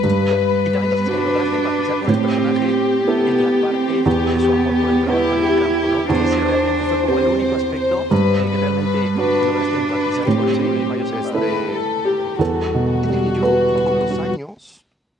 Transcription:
<<
  \new Staff \with { instrumentName = "Violin section" } { \time 6/8 \key e \minor \tempo 4. = 59 b'2. | g'2. | g'8 g'8 g'8 g'8 g'8 g'8 | c''8 c''8 c''8 c''8 c''8 c''8 |
b'8 b'8 b'8 b'8 b'8 b'8 | g'8 g'8 g'8 b'8 a'8 g'8 | fis'2. | }
  \new Staff \with { instrumentName = "Felt piano" } { \time 6/8 \key e \minor << { r2. | r2. | r2. | r2. |
r2. | r2 r8 g'8 | a'4. b'4. | } \\ { g,4. <fis' b'>4. | a,4. <e' a'>4. | e,4. <b' fis''>4. | e,4. <g' c''>4. |
g,4. <fis' b'>4. | a,4. <e' a'>4. | e,8 b,8 g8 fis'8 b'8 fis'8 | } >> }
  \new Staff \with { instrumentName = "Cello" } { \time 6/8 \key e \minor r8 g4 d'4. | c'4. b4 c'8 | b4. e'4. | d'4. c'4 r8 |
r8 g4 d'4. | c'4. r4. | g2. | }
>>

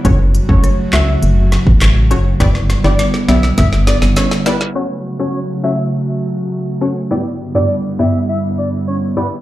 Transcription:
<<
  \new Staff \with { instrumentName = "Soft synth lead" } { \time 4/4 \key fis \phrygian \tempo 4 = 102 r8. cis''8 r16 e''8 r2 | r8. d''8 r16 e''8 e''16 r16 d''16 r16 cis''16 r16 b'16 r16 | r8. cis''8 r16 e''8 r2 | r8. d''8 r16 e''8 e''16 r16 d''16 r16 cis''16 r16 b'16 r16 | }
  \new Staff \with { instrumentName = "Synth stab" } { \time 4/4 \key fis \phrygian <a cis' fis' cis''>8. <a cis' fis' cis''>8. <a cis' fis' cis''>8 r4. <a cis' fis' cis''>8 | <b e' g' d''>8. <b e' g' d''>8. <b e' g' d''>8 r4. <b e' g' d''>8 | <a cis' fis' cis''>8. <a cis' fis' cis''>8. <a cis' fis' cis''>8 r4. <a cis' fis' cis''>8 | <g, b e' g' d''>8. <g, b e' g' d''>8. <g, b e' g' d''>8 r4. <g, b e' g' d''>8 | }
  \new Staff \with { instrumentName = "Analog synth pad" } { \clef bass \time 4/4 \key fis \phrygian <cis fis a fis'>1 | <d g b e'>1 | <cis fis a fis'>1 | <g, d g b e'>1 | }
  \new Staff \with { instrumentName = "FM bass" } { \clef bass \time 4/4 \key fis \phrygian fis,,8. fis,,16 r8 cis,8 fis,,8. a,,8. fis,,8 | g,,8. g,,16 r8 b,,8 g,,8. g,,16 r4 | r1 | r1 | }
  \new DrumStaff \with { instrumentName = "Drums" } \drummode { \time 4/4 <hh bd>8 hh16 bd16 <hh ss>8 <hc hh sn>8 hh8 <hh sn>16 bd16 <hc hh sn>8 hh8 | <hh bd sn>16 sn16 <hh sn>16 sn16 <hh sn>16 sn16 <hh sn>16 sn16 <hh bd sn>16 sn16 <hh sn>16 sn16 <hh sn>16 sn16 <hh sn>16 sn16 | r4 r4 r4 r4 | r4 r4 r4 r4 | }
>>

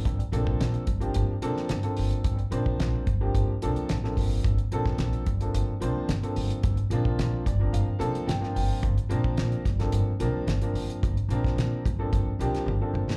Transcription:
<<
  \new Staff \with { instrumentName = "Grand piano" } { \time 4/4 \key g \minor \tempo 4 = 109 << { r1 | r1 | r1 | r4. d''8 f''4 g''8 g''8 |
r1 | r1 | } \\ { <f bes c' d' a'>16 r16 <f bes c' d' a'>4 r16 <f bes c' d' g'>8 r16 <f bes c' d' a'>8 r16 <f bes c' d' a'>8.~ | <f bes c' d' a'>16 r16 <f bes c' d' c''>4 r16 <f bes c' d' g'>8 r16 <f bes c' d' a'>8 r16 <f bes c' d' a'>8.~ | <f bes c' d' a'>16 r16 <f bes c' d' a'>4 r16 <f bes c' d' a'>8 r16 <f bes c' d' c''>8 r16 <f bes c' d' a'>8.~ | <f bes c' d' a'>16 r16 <f bes c' d' f'>4 r16 <f bes c' d' bes'>8 r16 <f bes c' d' a'>8 r16 <f bes c' d' f'>8.~ |
<f bes c' d' f'>16 r16 <f bes c' d' bes'>4 r16 <f bes c' d' a'>8 r16 <f bes c' d' bes'>8 r16 <f bes c' d' bes'>8.~ | <f bes c' d' bes'>16 r16 <f bes c' d' bes'>4 r16 <f bes c' d' a'>8 r16 <f bes c' d' g'>8 r16 <f bes c' d' a'>8. | } >> }
  \new Staff \with { instrumentName = "Upright bass" } { \clef bass \time 4/4 \key g \minor g,,16 r16 bes,,8 bes,,16 r16 g,,8 g,,16 r16 c,16 r16 g,,16 r16 g,,16 r16 | g,,16 r16 bes,,8 bes,,16 r16 g,,8 g,,16 r16 c,16 r16 a,,8 g,,8 | g,,16 r16 bes,,8 bes,,16 r16 g,,8 g,,16 r16 c,16 r16 g,,16 r16 g,,16 r16 | g,,16 r16 bes,,8 bes,,16 r16 g,,8 g,,16 r16 c,16 r16 g,,16 r16 g,,16 r16 |
g,,16 r16 bes,,8 bes,,16 r16 g,,8 g,,16 r16 c,16 r16 g,,16 r16 g,,16 r16 | g,,16 r16 bes,,8 bes,,16 r16 g,,8 g,,16 r16 c,16 r16 g,,16 r16 g,,16 r16 | }
  \new DrumStaff \with { instrumentName = "Drums" } \drummode { \time 4/4 <hh bd>16 hh16 hh16 bd16 <hh sn>16 hh16 <hh bd>16 hh16 hh8 hh16 sn16 <hh sn>16 hh16 hho16 hh16 | <hh bd>16 hh16 hh16 bd16 <hh sn>8 <hh bd>8 <hh bd>8 hh16 hh16 <hh sn>16 sn16 <hho bd>8 | <hh bd>16 hh16 hh16 <bd sn>16 <hh sn>16 hh16 <hh bd>16 hh16 hh8 hh8 <hh sn>16 hh16 hho16 hh16 | <hh bd>16 hh16 hh16 bd16 <hh sn>8 <hh bd>8 hh8 hh16 hh16 <hh sn>16 sn16 hho8 |
<hh bd>16 hh16 hh16 bd16 <hh sn>16 hh16 <hh bd sn>16 <hh sn>16 hh8 hh8 <hh sn>16 hh16 hho16 hh16 | <hh bd>16 hh16 hh16 <bd sn>16 <hh sn>8 <hh bd>8 <hh bd>8 hh16 <hh sn>16 tommh8 toml16 sn16 | }
>>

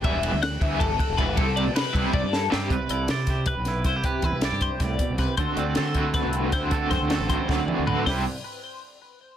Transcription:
<<
  \new Staff \with { instrumentName = "Clean electric guitar" } { \time 7/8 \key c \lydian \tempo 4 = 157 e''4 fis''8 e''8 a'4 b'8 | a'8 d''8 b'4 d''8 a'8 g'8 | b'8 d''8 c''4 b'4 c''8 | g'8 b'8 g'8 c''8 d''4 b'8 |
c''8 d''8 c''4 b'4 c''8 | a'8 c''8 a'8 c''8 d''4 b'8 | c''8 r2. | }
  \new Staff \with { instrumentName = "Clean electric guitar" } { \time 7/8 \key c \lydian << { r2. r8 | r2. r8 | b'8 e'8 d''8 g'8 b'8 e'8 e'16 g'16 | b'8 e'8 d''8 g'2 |
a'8 c'8 a'8 e'8 a'8 c'8 e'8 | a'8 c'8 a'8 e'2 | <g e' g' b'>8 r2. | } \\ { r2. r8 | r2. r8 | c2.~ c8 | c2 a,8 b,8 c8 |
d2.~ d8 | d2 fis8 e8 d8 | c8 r2. | } >> }
  \new Staff \with { instrumentName = "Overdriven electric guitar" } { \time 7/8 \key c \lydian <e g b e'>8 r4 <e g b e'>8 r4 <e g b e'>8 | <c g c' e'>8 r4 <c g c' e'>8 r4 <c g c' e'>8 | r2. r8 | r2. r8 |
<d a c' fis'>4. <d a c' fis'>4. <d a c' fis'>8 | <d a c' fis'>4. <d a c' fis'>4. <d a c' fis'>8 | <c g c' e' g'>8 r2. | }
  \new Staff \with { instrumentName = "Fingered electric bass" } { \clef bass \time 7/8 \key c \lydian e,,8. d,8. d,8 g,,8 r16 e,,8 g,,16 | c,8. c8 r16 c,16 r16 c,16 g,8. g,8 | c,16 r16 c,8 c4~ c16 b,,8. c,8 | r8 e,16 c,8 g,8 r16 c,8 r16 c,8 r16 |
d,16 r16 d,8 d4~ d16 c,8. d,8 | r8 fis,16 d,8 a,,8 r16 d,8 r16 d,8 r16 | c,8 r2. | }
  \new DrumStaff \with { instrumentName = "Drums" } \drummode { \time 7/8 <bd cymr>8 cymr8 <cymr sn>8 <bd cymr>8 <bd cymr>8 <bd cymr>8 <bd cymr>8 | <bd cymr>8 cymr8 <cymr sn>8 <bd cymr>8 bd8 sn8 sn8 | <hh bd>8 hh8 <hh sn>8 <hh bd sn>8 <hh bd>8 <hh sn>8 <hh bd sn>8 | <hh bd>8 <hh bd>8 <hh sn>8 <hh bd>8 <hh bd sn>8 <hh bd>8 <hh bd sn>8 |
<hh bd>8 hh8 <hh sn>8 <hh bd>8 <hh bd sn>8 hh8 <hh bd sn>8 | <hh bd>8 <hh bd sn>8 <hh sn>8 <hh bd>8 <bd sn>8 toml8 tomfh8 | <hho bd sn>4 r4 r4. | }
>>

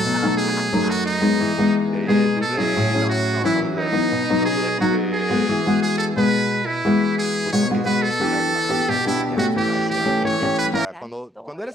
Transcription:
<<
  \new Staff \with { instrumentName = "Muted trumpet" } { \time 4/4 \key e \major \tempo 4 = 88 a'8 gis'8. fis'16 dis'4 r8 gis'8 a'16 gis'16~ | gis'8 fis'8 e'8 dis'4 gis'8 fis'8 gis'8~ | gis'8 gis'16 a'16 b'8. e'8. gis'8 cis''8 b'16 a'16~ | \key e \minor a'4 g'16 e'8 fis'16 g'8 g'8 cis''8 b'16 ais'16 | }
  \new Staff \with { instrumentName = "Nylon-string guitar" } { \time 4/4 \key e \major << { <fis a dis'>16 <fis a dis'>8. <fis a dis'>8. <gis b dis'>8 <gis b dis'>8. <gis b dis'>8 r16 <fis cis' e'>16~ | <fis cis' e'>16 <fis cis' e'>8. <fis cis' e'>8. <fis b dis'>8 <fis b dis'>8. <fis b dis'>8. <gis b fis'>16~ | <gis b fis'>16 <gis b fis'>8. <gis b fis'>8. r16 <gis b fis'>4 <gis b fis'>16 <gis b fis'>16 <gis b fis'>16 r16 | \key e \minor <b d' g'>8 r16 <b d' g'>8 <b d' g'>8 <a cis' g'>4 <a cis' g'>8 <a cis' g'>8 <e ais cis'>16 | } \\ { b,4 fis,4 e4 b,4 | a,4 e4 b,4 fis4 | e4 b,4 e4 b,4 | e4 b,4 e4 e4 | } >> }
>>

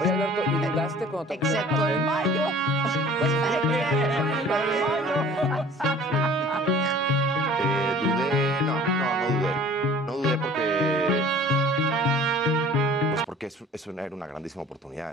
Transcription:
<<
  \new Staff \with { instrumentName = "Horn section" } { \time 4/4 \key des \mixolydian \tempo 4 = 109 <aes aes'>2 r8 <des' des''>16 <ces' ces''>16 <ees' ees''>4 | <des' des''>4. <bes bes'>4. <aes aes'>8. <bes bes'>16 | <aes aes'>4 <ges ges'>4 r8 <des' des''>16 <ces' ces''>16 <ees' ees''>4 | <des' des''>4. <bes bes'>4. <aes aes'>8. <bes bes'>16 |
<ges ges'>4 <aes aes'>4 r8 <des' des''>16 <ces' ces''>16 <ees' ees''>4 | <des' des''>4. <bes bes'>4. <aes aes'>8. <bes bes'>16 | }
  \new Staff \with { instrumentName = "Clean electric guitar" } { \clef bass \time 4/4 \key des \mixolydian ges8 r16 des8 ees8 r8. ees8 des8 ees8 | ges8 r16 des8 ees8 des8 r16 ees8 des8 ees8 | r4 r16 ees8 des8 r16 ees8 des8 r8 | ges8 r16 des8 ees8 des8 r16 ges8 des8 ees8 |
ges8 r16 des8 r8 des8 r16 ees8 r8 ees8 | ges8 r16 des8 ees8 des8 r16 ees8 des8 ees8 | }
>>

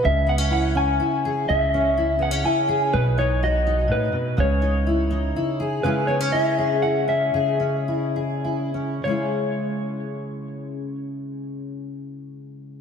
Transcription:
<<
  \new Staff \with { instrumentName = "Clean electric guitar" } { \time 3/4 \key cis \minor \tempo 4 = 124 e''8 fis''8 fis''8 gis''4. | e''4. fis''8 gis''8. r16 | b'8 cis''8 dis''4 b'4 | cis''2 r4 |
b'8 cis''8 e''4 fis''8 e''8~ | e''2~ e''8 r8 | cis''2.~ | cis''2. | }
  \new Staff \with { instrumentName = "Steel-string acoustic guitar" } { \time 3/4 \key cis \minor << { r8 b16 cis'16 e'8 cis'8 e'8 gis'8~ | gis'8 cis'8 e'8 b16 cis'16 e'8 gis'8 | r8 dis'8 fis'8 dis'4. | r8 dis'8 e'8 dis'8 e'8 gis'8 |
<gis cis' e' gis'>8 b16 cis'16 e'8 gis'8 e'8 cis'8 | gis'8 cis'8 e'8 gis'8 e'8 cis'8 | <gis cis' e' gis'>2.~ | <gis cis' e' gis'>2. | } \\ { cis2. | cis2. | b,2 a,8 b,8 | cis2. |
cis2. | cis2. | cis2.~ | cis2. | } >> }
  \new Staff \with { instrumentName = "Upright bass" } { \clef bass \time 3/4 \key cis \minor cis,2 r4 | cis,2 r4 | b,,2 r4 | cis,2 r4 |
r2. | r2. | r2. | r2. | }
>>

